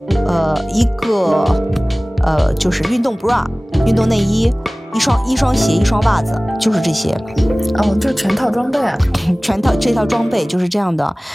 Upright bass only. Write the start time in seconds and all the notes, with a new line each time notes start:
0.11 G1
1.73 A#1
2.38 G1
3.29 F1
3.75 E1
5.37 G1
5.57 A1
6.02 A1
7.38 D2
9.00 F2
9.66 D2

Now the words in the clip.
呃，一个 呃，就是运动 bra，运动内衣，一双一双鞋，一双袜子，就是这些。哦，就全套装备，啊全套这套装备就是这样的。